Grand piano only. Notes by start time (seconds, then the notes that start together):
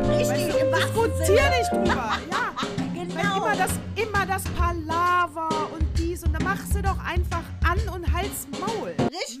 Already playing: G#3 C4 D4 F4
0.08 D5
0.54 C5
1.28 D5
1.44 F5
1.71 G3 A#3 D4 F4
8.99 D#2 G3 A#3 C4 F4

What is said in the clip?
Richtig, du, im diskutier Sinne. nicht drüber. Ja, Genau. Weil immer das, immer das Palaver und dies und dann mach sie doch einfach an und halt's Maul. Richtig.